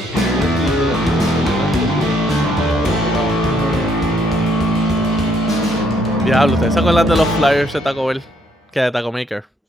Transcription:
0.14 0.39 B1 loud
0.14 0.39 B2 medium
0.14 0.40 F#3 loud
0.14 0.40 B3 loud
0.14 snare loud
0.14 crash medium
0.40 0.65 E2 medium
0.40 0.65 E3 medium
0.40 0.66 B3 medium
0.40 0.66 E4 loud
0.40 kick loud
0.40 crash medium
0.55 snare soft
0.66 0.91 C#2 medium
0.66 0.92 C#3 loud
0.66 0.92 G#3 loud
0.66 0.92 C#4 loud
0.66 kick loud
0.66 crash medium
0.92 1.06 A1 loud
0.92 1.05 A2 medium
0.92 1.05 E3 medium
0.92 crash medium
1.05 1.43 E1 loud
1.05 1.45 E2 medium
1.05 1.45 B2 loud
1.05 1.45 E3 loud
1.05 kick loud
1.20 snare loud
1.20 crash medium
1.46 1.72 G1 loud
1.46 1.72 G2 loud
1.46 1.73 D3 loud
1.46 1.73 G3 loud
1.46 kick loud
1.46 crash medium
1.73 1.86 B1 medium
1.73 1.86 B2 medium
1.73 1.87 F#3 loud
1.73 kick loud
1.73 crash medium
1.87 2.00 G1 loud
1.87 2.00 G2 loud
1.87 2.00 D3 loud
2.00 2.27 A1 medium
2.00 2.28 A2 medium
2.00 2.28 E3 loud
2.00 2.28 A3 loud
2.00 crash medium
2.28 2.41 D2 medium
2.28 2.42 D3 medium
2.28 2.42 A3 medium
2.28 snare medium
2.42 2.56 G1 medium
2.42 2.57 G2 medium
2.42 2.57 D3 loud
2.42 high tom medium
2.57 2.84 D2 loud
2.57 2.85 D3 medium
2.57 2.86 A3 medium
2.57 2.86 D4 loud
2.57 mid tom loud
2.71 floor tom medium
2.85 7.04 A1 loud
2.85 7.09 A2 loud
2.85 7.09 E3 loud
2.85 7.10 A3 loud
2.85 kick loud
2.85 crash medium
2.89 7.10 C#4 loud
2.89 7.11 A4 loud
3.15 kick medium
3.15 crash soft
3.29 crash soft
3.44 kick medium
3.44 crash soft
3.59 crash soft
3.73 kick medium
3.73 crash soft
3.88 crash soft
4.02 kick medium
4.02 crash soft
4.18 crash soft
4.32 kick medium
4.32 crash soft
4.46 crash soft
4.60 kick medium
4.60 crash soft
4.75 crash medium
4.90 kick medium
4.90 crash medium
5.05 crash medium
5.19 kick medium
5.19 crash medium
5.34 crash medium
5.48 snare medium
5.62 snare medium
5.76 high tom loud
5.91 high tom medium
6.05 high tom loud
6.20 mid tom loud
6.34 mid tom loud
6.49 mid tom loud
6.63 mid tom loud
6.77 mid tom loud
6.92 floor tom loud
7.07 floor tom loud
7.13 7.40 A1 medium
7.13 7.40 A2 loud
7.13 7.41 E3 loud
7.13 7.42 A3 loud
7.13 7.42 C#4 loud
7.13 kick loud
7.13 snare loud
7.13 crash loud
7.17 7.43 A4 loud

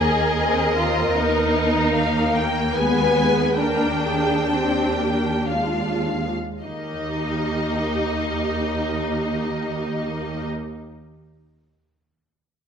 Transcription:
0.00 1.12 D#2 soft
0.00 0.39 A#3 soft
0.00 0.73 G#4 medium
0.00 2.74 A#4 soft
0.00 1.89 D#5 soft
0.41 0.76 C4 soft
0.78 1.15 C4 soft
0.78 1.16 F4 soft
1.16 6.30 D#2 soft
1.16 1.93 B3 soft
1.16 2.33 D#4 medium
1.94 2.75 A#3 soft
1.94 2.34 F5 soft
2.35 2.75 A#3 soft
2.35 2.75 G5 soft
2.74 3.15 G#3 soft
2.74 3.58 B3 medium
2.74 3.58 B4 soft
2.74 3.59 G#5 soft
3.16 3.58 G#3 soft
3.58 4.50 A#3 soft
3.58 6.02 D4 medium
3.58 4.02 A#4 soft
3.58 5.47 G5 soft
4.03 4.49 G#4 soft
4.50 4.99 C4 soft
4.50 5.49 G4 soft
4.98 5.50 A#3 soft
5.50 6.34 G#3 soft
5.50 6.34 F4 soft
5.50 6.32 F5 soft
6.62 10.45 D#2 soft
6.62 10.45 A#3 soft
6.62 10.47 D#4 soft
6.62 10.46 G4 soft
6.62 10.45 D#5 soft

